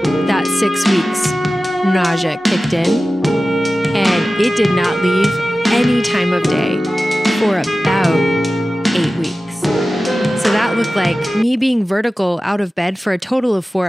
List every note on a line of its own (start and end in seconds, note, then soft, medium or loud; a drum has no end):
0.02 0.82 F#1 loud
0.02 2.79 F#3 medium
0.02 2.80 C#4 medium
0.02 2.81 D#4 medium
0.02 0.88 G#4 loud
0.02 kick loud
0.02 closed hi-hat medium
0.08 0.13 A4 medium
0.14 2.85 A#4 medium
0.45 closed hi-hat medium
0.85 2.85 F#4 loud
0.85 snare loud
0.85 closed hi-hat medium
1.24 2.61 F#1 loud
1.24 kick loud
1.24 closed hi-hat medium
1.45 kick loud
1.64 closed hi-hat medium
2.05 closed hi-hat medium
2.45 snare loud
2.45 closed hi-hat medium
2.64 3.22 F#1 loud
2.64 kick loud
2.84 3.24 F#3 medium
2.84 3.24 C#4 medium
2.84 3.25 D#4 medium
2.84 3.25 A#4 medium
2.84 open hi-hat medium
3.22 3.82 A#1 loud
3.22 6.39 A#2 medium
3.22 6.40 G#3 medium
3.22 6.41 C#4 medium
3.22 kick loud
3.22 closed hi-hat medium
3.27 3.33 G#4 medium
3.27 4.08 A#4 loud
3.34 6.45 A#4 medium
3.65 closed hi-hat medium
3.85 4.62 A#1 loud
3.85 kick medium
4.05 4.88 G#4 loud
4.05 snare loud
4.05 closed hi-hat medium
4.44 closed hi-hat medium
4.65 5.22 A#1 loud
4.65 kick loud
4.84 5.68 A#4 loud
4.84 closed hi-hat medium
5.24 5.82 A#1 loud
5.24 kick loud
5.24 closed hi-hat medium
5.65 6.46 G#4 loud
5.65 snare loud
5.65 closed hi-hat medium
5.84 6.42 A#1 loud
5.84 kick medium
6.04 open hi-hat medium
6.42 7.22 G#1 loud
6.42 8.00 G#2 medium
6.42 8.01 F#3 medium
6.42 8.02 C4 medium
6.42 kick loud
6.42 closed hi-hat medium
6.47 6.88 F#4 medium
6.47 8.03 A4 medium
6.85 7.39 A4 loud
6.85 closed hi-hat soft
6.98 closed hi-hat medium
7.11 closed hi-hat medium
7.25 snare loud
7.25 closed hi-hat medium
7.64 7.84 G#1 loud
7.64 7.84 G#4 loud
7.64 closed hi-hat medium
7.85 8.27 A#1 loud
7.85 9.22 A#4 loud
7.85 kick medium
8.02 9.60 A#2 medium
8.02 9.61 F3 medium
8.02 8.12 C4 soft
8.02 closed hi-hat medium
8.08 9.63 G#4 medium
8.12 9.65 C#4 medium
8.25 8.63 A#2 loud
8.45 closed hi-hat medium
8.85 snare loud
8.85 closed hi-hat medium
9.04 9.62 A#1 loud
9.04 kick medium
9.24 open hi-hat medium
9.62 10.22 F#1 loud
9.62 11.43 F#3 medium
9.62 11.43 D#4 medium
9.62 11.43 G#4 medium
9.62 kick loud
9.62 closed hi-hat medium
9.62 downlifter medium
9.68 9.73 A4 medium
9.74 11.43 A#4 medium
10.05 10.48 C5 medium
10.05 closed hi-hat medium
10.25 10.63 F#1 loud
10.25 kick medium
10.45 11.28 A#4 loud
10.45 clap loud
10.45 closed hi-hat medium
10.84 closed hi-hat medium
11.05 11.43 F#1 loud
11.05 kick medium
11.25 11.43 G#4 loud
11.25 closed hi-hat medium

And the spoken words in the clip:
that six weeks nausea kicked in, and it did not leave any time of day for about eight weeks. So that looked like me being vertical out of bed for a total of four